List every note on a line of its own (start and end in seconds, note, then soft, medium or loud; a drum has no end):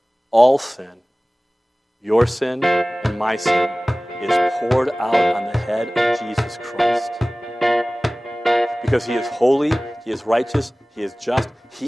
2.21 cajon bass loud
2.48 cajon slap soft
2.62 2.80 F4 medium
2.62 2.80 A4 medium
2.62 2.81 C5 medium
2.62 2.81 F5 medium
2.62 cajon slap soft
2.90 cajon slap soft
3.05 cajon bass medium
3.05 cajon slap medium
3.31 cajon slap soft
3.46 3.63 F4 medium
3.46 3.64 A4 medium
3.46 3.64 C5 medium
3.46 3.64 F5 medium
3.46 cajon slap medium
3.74 cajon slap soft
3.88 cajon bass loud
3.88 cajon slap medium
4.15 cajon slap soft
4.29 4.46 F4 medium
4.29 4.47 A4 medium
4.29 4.47 C5 medium
4.29 4.48 F5 medium
4.29 cajon slap soft
4.56 cajon slap soft
4.71 cajon bass loud
4.71 cajon slap loud
4.98 cajon slap soft
5.13 5.30 F4 medium
5.13 5.30 A4 medium
5.13 5.31 C5 medium
5.13 5.31 F5 loud
5.13 cajon slap soft
5.38 cajon slap soft
5.54 cajon bass loud
5.81 cajon slap soft
5.96 6.13 F4 medium
5.96 6.14 A#4 medium
5.96 6.14 D5 medium
5.96 6.14 F5 medium
5.96 cajon slap soft
6.22 cajon slap soft
6.38 cajon bass loud
6.38 cajon slap loud
6.64 cajon slap soft
6.79 6.96 F4 medium
6.79 6.97 A#4 medium
6.79 6.97 D5 medium
6.79 6.97 F5 medium
6.79 cajon slap medium
7.06 cajon slap soft
7.21 cajon bass medium
7.21 cajon slap medium
7.48 cajon slap soft
7.61 7.79 F4 medium
7.61 7.80 A#4 medium
7.61 7.80 D5 medium
7.61 7.80 F5 medium
7.61 cajon slap soft
7.88 cajon slap soft
8.04 cajon bass loud
8.04 cajon slap loud
8.32 cajon slap soft
8.45 8.63 F4 medium
8.45 8.63 A#4 loud
8.45 8.63 D5 medium
8.45 8.64 F5 medium
8.45 cajon slap soft
8.72 cajon slap soft
8.88 cajon bass loud
9.15 cajon slap soft
9.31 cajon slap soft
9.56 cajon slap soft
9.71 cajon bass medium
9.71 cajon slap medium
9.97 cajon slap soft
10.13 cajon slap medium
10.40 cajon slap soft
10.54 cajon bass medium
10.54 cajon slap medium
10.81 cajon slap soft
10.96 cajon slap soft
11.22 cajon slap soft
11.37 cajon bass loud
11.37 cajon slap loud
11.64 cajon slap soft